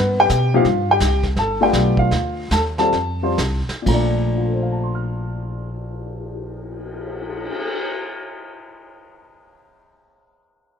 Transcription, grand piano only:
0.00 0.28 B3 medium
0.00 0.27 B4 medium
0.20 0.52 G4 medium
0.20 0.52 G5 loud
0.54 0.65 C3 medium
0.54 0.65 F3 medium
0.54 0.65 A#3 medium
0.54 0.65 D#4 medium
0.54 0.88 F4 medium
0.54 0.65 G4 medium
0.54 0.91 F5 medium
0.91 1.24 G4 medium
0.91 1.23 G5 loud
1.39 1.61 A4 medium
1.39 1.60 A5 medium
1.61 2.09 A3 medium
1.61 2.09 B3 medium
1.61 2.09 D4 medium
1.61 1.99 F4 medium
1.61 1.97 G4 medium
1.61 1.97 G5 medium
1.99 2.49 F4 medium
1.99 2.48 F5 medium
2.52 2.60 A4 medium
2.52 2.58 A5 medium
2.79 2.92 G3 medium
2.79 2.92 C4 medium
2.79 2.92 F4 medium
2.79 2.93 A4 medium
2.79 3.65 A5 loud
3.23 3.37 G3 medium
3.23 3.37 C4 medium
3.23 3.37 F4 medium
3.23 3.37 C5 medium
3.82 7.47 A#2 medium
3.82 7.51 F3 soft
3.88 7.55 A3 medium
3.88 7.49 A#5 medium
3.94 7.58 D4 medium
4.38 7.98 F4 soft
4.45 8.06 A4 soft
4.53 8.14 C5 soft
4.63 8.23 F5 soft
4.72 8.33 A5 soft
4.83 8.44 C6 soft
4.95 8.56 F6 soft

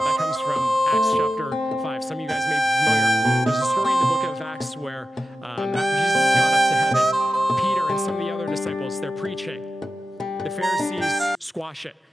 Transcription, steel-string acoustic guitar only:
0.00 0.51 F2 medium
0.00 1.51 C4 medium
0.56 1.10 F2 medium
0.92 1.10 A3 medium
1.13 1.67 F2 medium
1.52 3.84 C4 medium
1.71 2.25 F2 medium
2.30 2.84 F2 medium
2.87 3.24 A2 medium
3.25 3.45 B2 medium
3.46 4.00 C3 medium
3.84 5.75 C4 medium
4.03 4.57 C3 medium
4.60 5.15 C3 medium
5.17 5.72 C3 medium
5.58 7.89 G3 medium
5.74 6.29 C3 medium
6.15 8.06 C4 medium
6.35 6.89 C3 medium
6.91 7.46 C3 medium
7.50 8.04 C3 medium
7.89 10.19 G3 medium
8.08 8.63 G2 medium
8.47 10.38 D4 medium
8.67 9.21 G2 medium
9.25 9.79 G2 medium
9.82 10.36 G2 medium
10.20 11.35 G3 medium
10.40 10.94 G2 medium
10.79 11.35 D4 medium
10.98 11.35 G2 medium

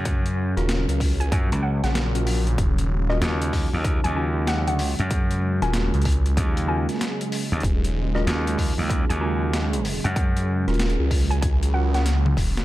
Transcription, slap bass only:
0.00 0.54 F#2 loud
1.32 1.49 F#2 medium
1.52 1.80 C#2 loud
3.22 3.70 D#2 loud
3.73 4.02 D#2 medium
4.05 4.69 D#2 loud
4.69 4.96 D2 loud
5.00 5.59 F#2 loud
6.37 6.86 D#2 medium
7.52 7.62 D#2 loud
8.27 8.75 D#2 loud
8.78 9.07 D#2 medium
9.10 10.01 D#2 loud
10.05 10.65 F#2 loud

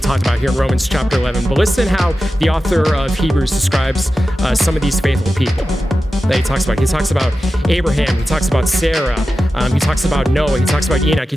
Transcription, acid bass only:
0.04 0.09 G3 medium
0.47 0.53 F#3 medium
0.69 0.77 F#3 medium
0.91 0.96 G3 medium
1.02 1.07 A3 loud
1.13 1.18 F#3 medium
1.34 1.40 F#3 medium
1.45 1.51 F#3 medium
1.56 1.64 G4 medium
1.67 1.70 F#3 loud
1.78 1.83 G3 loud
1.89 1.94 F#3 loud
2.21 2.27 G3 medium
2.43 2.51 F#3 medium
2.65 2.70 G3 medium
2.76 2.81 A3 loud
2.87 2.92 F#3 medium
3.08 3.14 F#3 medium
3.19 3.25 F#3 medium
3.30 3.38 G4 medium
3.41 3.44 F#3 loud
3.52 3.57 G3 medium
3.95 4.01 F#3 medium
4.17 4.25 F#3 medium
4.39 4.44 G3 medium
4.50 4.55 A3 loud
4.60 4.66 F#3 medium
4.82 4.88 F#3 medium
4.93 4.99 F#3 medium
5.04 5.12 G4 medium
5.15 5.18 F#3 loud
5.26 5.31 G3 medium
5.69 5.75 F#3 medium
5.91 5.99 F#3 medium
6.13 6.18 G3 medium
6.23 6.29 A3 loud
6.34 6.40 F#3 medium
6.56 6.62 F#3 medium
6.67 6.72 F#3 medium
6.78 6.86 G4 medium
6.89 6.92 F#3 loud
7.00 7.05 G3 medium
7.43 7.49 F#3 medium
7.65 7.73 F#3 medium
7.87 7.92 G3 medium
7.97 8.03 A3 loud
8.08 8.14 F#3 medium
8.30 8.35 F#3 medium
8.41 8.46 F#3 medium
8.52 8.60 G4 medium
8.63 8.66 F#3 loud
8.73 8.79 F#3 medium
9.17 9.22 A3 loud
9.39 9.47 F#3 medium
9.60 9.66 G3 medium
9.71 9.77 A3 loud
9.82 9.88 F#3 medium
10.04 10.09 F#3 medium
10.15 10.20 F#3 medium
10.26 10.34 G4 medium
10.37 10.40 F#3 loud
10.47 10.53 G3 medium
10.91 10.96 F#3 medium
11.13 11.18 F#3 medium

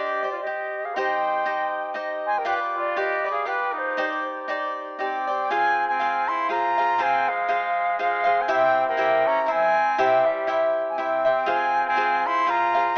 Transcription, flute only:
0.00 0.30 D#5 medium
0.30 0.36 D5 medium
0.42 0.87 D#5 medium
0.85 0.98 F5 medium
0.96 1.96 G5 medium
2.26 2.39 G#5 medium
2.38 2.47 G5 medium
2.48 2.54 G5 loud
2.78 3.00 D5 medium
2.99 3.31 D#5 medium
3.32 3.51 F5 medium
3.49 3.79 G5 medium
3.78 4.26 C5 medium
5.00 5.52 G5 medium
5.50 5.88 G#5 loud
5.88 6.30 G#5 medium
6.28 6.50 C6 medium
6.51 7.04 A#5 medium
7.03 7.30 G#5 loud
7.29 7.99 F5 medium
8.00 8.43 F5 loud
8.42 8.53 G#5 medium
8.51 8.88 G5 loud
8.88 9.29 G5 medium
9.27 9.44 A#5 medium
9.44 9.53 A#5 medium
9.52 10.02 G#5 loud
10.00 10.27 G5 loud
10.26 10.66 E5 medium
10.90 11.00 G#5 medium
10.98 11.50 G5 medium
11.48 11.87 G#5 loud
11.88 12.28 G#5 medium
12.27 12.52 C6 medium
12.50 12.98 A#5 medium

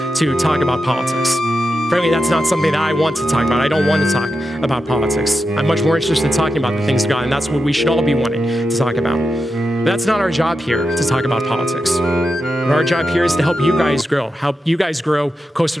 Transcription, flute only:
0.00 0.25 D#6 medium
0.26 0.86 D#6 loud
0.85 2.00 D6 loud
1.99 3.17 C6 loud
3.16 3.71 D#6 loud
3.72 4.54 G6 loud
10.69 10.86 F6 medium
10.87 11.05 G6 medium
11.06 11.27 F6 medium
11.26 11.84 D#6 medium
11.84 12.06 D#6 medium
12.04 12.26 F6 medium
12.24 12.43 G6 loud
12.43 12.65 F6 medium
12.63 12.83 D#6 medium
12.81 13.02 G6 loud
13.00 13.19 F6 loud
13.21 13.38 D#6 loud
13.41 13.60 F6 loud
13.59 13.80 D#6 loud
13.78 13.97 D6 loud
13.97 14.01 C6 medium

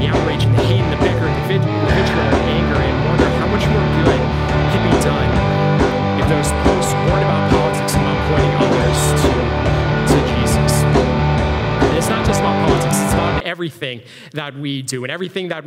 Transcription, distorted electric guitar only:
0.00 0.11 D2 medium
0.00 0.11 A2 medium
0.12 0.33 D2 medium
0.12 0.33 A2 loud
0.12 0.34 D3 loud
0.34 0.55 D2 medium
0.34 0.55 A2 medium
0.56 0.76 D2 medium
0.56 0.77 A2 medium
0.77 0.99 D2 medium
0.77 0.99 A2 loud
0.77 1.00 D3 medium
1.00 1.20 D2 medium
1.00 1.21 A2 medium
1.22 1.43 D2 medium
1.22 1.44 A2 loud
1.22 1.44 D3 medium
1.45 1.64 D2 medium
1.45 1.65 A2 medium
1.65 1.86 G#2 loud
1.65 1.87 D#3 medium
1.65 1.88 G#3 loud
1.86 2.30 D2 loud
1.86 2.32 A2 loud
1.91 2.35 D3 loud
2.30 2.73 D2 loud
2.30 2.56 A2 loud
2.35 2.51 D3 loud
2.52 2.77 D3 medium
2.57 2.75 A2 medium
2.74 3.18 D2 medium
2.74 2.99 A2 medium
2.78 2.94 D3 medium
2.95 3.38 D3 medium
3.01 3.43 A2 medium
3.40 3.65 D3 medium
3.45 3.63 A2 medium
3.61 4.03 D2 loud
3.61 4.05 A2 loud
3.66 4.07 D3 loud
4.04 4.47 D2 loud
4.04 4.30 A2 loud
4.09 4.25 D3 loud
4.27 4.52 D3 medium
4.31 4.50 A2 medium
4.48 4.92 D2 medium
4.48 4.74 A2 medium
4.53 4.69 D3 medium
4.71 5.11 D3 medium
4.75 5.17 A2 medium
5.13 5.34 D3 medium
5.18 5.36 A2 medium
5.35 5.77 G2 loud
5.35 5.79 D3 loud
5.40 5.82 G3 loud
5.77 6.21 G2 loud
5.77 6.03 D3 loud
5.83 5.98 G3 loud
5.99 6.25 G3 medium
6.04 6.23 D3 medium
6.21 6.65 G2 medium
6.21 6.46 D3 medium
6.26 6.41 G3 medium
6.43 6.84 G3 medium
6.47 6.89 D3 medium
6.85 7.10 G3 medium
6.90 7.08 D3 medium
7.07 7.49 G2 medium
7.07 7.52 D3 loud
7.11 7.54 G3 loud
7.50 7.92 G2 loud
7.50 7.77 D3 loud
7.55 7.71 G3 loud
7.73 7.97 G3 medium
7.78 7.95 D3 medium
7.93 8.37 G2 medium
7.93 8.19 D3 medium
7.98 8.14 G3 medium
8.15 8.57 G3 medium
8.20 8.62 D3 medium
8.58 8.79 G3 medium
8.63 8.81 D3 medium
8.79 9.20 D2 loud
8.79 9.22 A2 loud
8.84 9.26 D3 loud
9.21 9.64 D2 loud
9.21 9.46 A2 loud
9.26 9.42 D3 loud
9.42 9.69 D3 medium
9.47 9.66 A2 medium
9.65 10.09 D2 medium
9.65 9.89 A2 medium
9.70 9.84 D3 medium
9.86 10.28 D3 medium
9.91 10.33 A2 medium
10.29 10.54 D3 medium
10.34 10.52 A2 medium
10.51 10.93 D2 medium
10.51 10.95 A2 medium
10.56 10.97 D3 loud
10.94 11.35 D2 loud
10.94 11.19 A2 loud
10.98 11.14 D3 loud
11.15 11.40 D3 medium
11.20 11.38 A2 medium
11.36 11.81 D2 medium
11.36 11.62 A2 medium
11.41 11.57 D3 medium
11.58 12.00 D3 medium
11.63 12.05 A2 medium
12.02 12.23 D3 medium
12.07 12.25 A2 medium
12.24 12.66 G2 loud
12.24 12.68 D3 loud
12.29 12.70 G3 loud
12.67 13.10 G2 loud
12.67 12.92 D3 loud
12.72 12.87 G3 loud
12.88 13.14 G3 medium
12.93 13.12 D3 medium
13.11 13.40 G2 medium
13.11 13.35 D3 medium
13.16 13.30 G3 medium
13.31 13.40 G3 medium
13.36 13.40 D3 medium

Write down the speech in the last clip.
the outrage and the hate and the bicker and the, vit- and the vitriol and anger and wonder how much more good could be done if those posts weren't about politics and about pointing others to, to Jesus. And it's not just about politics, it's about everything that we do and everything that